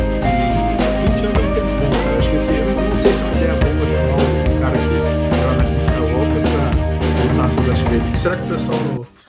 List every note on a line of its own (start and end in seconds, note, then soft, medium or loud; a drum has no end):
0.00 0.18 G#1 loud
0.00 0.19 G#3 medium
0.00 3.57 G#3 medium
0.00 0.21 C4 medium
0.00 3.57 C4 medium
0.00 0.21 D#4 medium
0.00 0.24 D#4 medium
0.00 0.25 G4 loud
0.00 3.58 G4 medium
0.00 0.20 C5 medium
0.20 0.47 G#1 loud
0.20 0.75 G#3 medium
0.20 0.50 C4 medium
0.20 0.77 C4 medium
0.20 0.80 D#4 medium
0.20 floor tom medium
0.20 tambourine medium
0.25 0.81 G4 medium
0.25 0.76 F5 loud
0.50 0.75 G#1 loud
0.50 0.78 D#4 medium
0.50 tambourine medium
0.76 1.03 G#1 loud
0.76 1.32 G#3 medium
0.76 1.34 C4 medium
0.76 1.07 C4 medium
0.76 1.36 D#4 medium
0.76 snare loud
0.76 tambourine medium
0.82 1.37 G4 medium
0.82 1.09 D#5 loud
1.07 1.32 G1 medium
1.07 1.35 A#3 medium
1.07 1.37 D#5 medium
1.07 kick loud
1.07 floor tom medium
1.07 tambourine medium
1.34 1.60 G#1 loud
1.34 2.19 G#3 medium
1.34 2.20 C4 medium
1.34 1.63 D#4 medium
1.34 2.21 D#4 medium
1.34 2.18 G4 medium
1.34 kick loud
1.34 floor tom loud
1.34 tambourine medium
1.38 1.95 D5 loud
1.63 1.88 G#1 loud
1.63 1.92 D#4 medium
1.78 floor tom medium
1.91 2.16 G#1 loud
1.91 2.20 D4 medium
1.91 2.80 C5 loud
1.91 snare loud
1.91 tambourine medium
2.18 2.45 G#1 loud
2.18 2.47 D#4 medium
2.18 2.49 D#4 soft
2.18 2.48 G4 soft
2.18 kick medium
2.18 tambourine medium
2.24 2.47 C4 soft
2.47 2.73 G#1 loud
2.47 3.02 G#3 medium
2.47 2.76 C4 medium
2.47 3.04 C4 medium
2.47 3.06 D#4 medium
2.47 floor tom medium
2.47 tambourine medium
2.52 3.08 G4 medium
2.76 3.01 G#1 loud
2.76 3.04 D#4 medium
2.76 3.36 D#5 loud
2.76 tambourine medium
2.91 floor tom medium
3.03 3.30 G#1 loud
3.03 3.58 G#3 medium
3.03 3.33 C4 medium
3.03 3.62 C4 medium
3.03 3.64 D#4 medium
3.03 snare loud
3.03 tambourine loud
3.08 3.66 G4 medium
3.33 3.58 D2 medium
3.33 3.62 A#3 medium
3.33 3.64 C5 medium
3.33 floor tom medium
3.33 tambourine medium
3.59 3.86 D#2 loud
3.59 4.72 D#3 medium
3.59 8.11 D#3 medium
3.59 8.10 A#3 medium
3.59 4.74 A#3 medium
3.59 3.88 D#4 medium
3.59 8.11 G4 medium
3.59 kick loud
3.59 floor tom loud
3.59 tambourine medium
3.64 4.76 D4 medium
3.64 4.78 G4 medium
3.64 3.92 A#4 medium
3.89 4.15 D#2 loud
3.89 4.17 D#4 medium
3.89 4.79 C5 medium
4.04 floor tom medium
4.17 4.43 D#2 loud
4.17 4.46 D4 medium
4.17 snare loud
4.17 tambourine medium
4.46 4.71 D#2 loud
4.46 4.74 D#4 medium
4.46 kick medium
4.46 tambourine medium
4.73 5.00 D#2 loud
4.73 5.30 D#3 medium
4.73 5.32 A#3 medium
4.73 5.02 D4 medium
4.73 5.32 D4 medium
4.73 floor tom medium
4.73 tambourine medium
4.77 5.35 G4 medium
4.77 5.05 A#4 medium
5.03 5.28 D#2 loud
5.03 5.31 D#4 medium
5.03 5.90 D5 loud
5.03 tambourine medium
5.30 5.56 D#2 loud
5.30 5.85 D#3 medium
5.30 5.88 A#3 medium
5.30 5.60 C4 medium
5.30 5.89 D4 medium
5.30 snare loud
5.30 tambourine medium
5.35 5.93 G4 medium
5.59 5.85 D2 medium
5.59 5.88 A#3 medium
5.59 kick medium
5.59 floor tom medium
5.59 tambourine medium
5.85 6.13 D#2 loud
5.85 7.00 D#3 medium
5.85 7.02 A#3 medium
5.85 6.15 D#4 medium
5.85 kick loud
5.85 floor tom loud
5.85 tambourine medium
5.90 7.05 G4 medium
5.90 6.70 D#5 medium
6.16 6.41 D#2 loud
6.16 6.44 D#4 medium
6.30 floor tom medium
6.44 6.69 D#2 loud
6.44 6.73 D4 medium
6.44 snare loud
6.44 tambourine medium
6.72 6.98 D#2 loud
6.72 7.01 D#4 medium
6.72 kick loud
6.72 tambourine medium
7.00 7.26 D#2 loud
7.00 7.57 D#3 medium
7.00 7.59 A#3 medium
7.00 7.29 D4 medium
7.00 7.59 D4 medium
7.00 snare medium
7.06 7.62 G4 medium
7.15 snare medium
7.29 7.54 D#2 medium
7.29 7.57 D#4 medium
7.29 high tom medium
7.43 high tom medium
7.57 7.83 D#2 loud
7.57 8.67 D#3 medium
7.57 8.67 A#3 medium
7.57 7.86 C4 medium
7.57 8.16 D4 medium
7.57 mid tom medium
7.62 8.67 G4 medium
7.72 mid tom medium
7.86 8.11 A#1 medium
7.86 8.14 A#3 medium
7.86 floor tom loud
8.00 floor tom medium
8.14 8.98 C3 medium
8.14 8.98 G3 soft
8.14 8.43 C4 medium
8.14 8.98 D#4 medium
8.14 8.98 A#4 medium
8.14 kick medium
8.14 floor tom medium
8.43 8.70 A#3 medium
8.56 floor tom medium
8.71 8.98 A#3 medium
8.71 snare medium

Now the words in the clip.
E 20 anos é um tempo bom, cara. Acho que esse. Eu não, eu não sei se é uma ideia boa chamar o cara que era o Anakin Skywalker pra voltar a ser o Darth Vader. O que será que o pessoal nos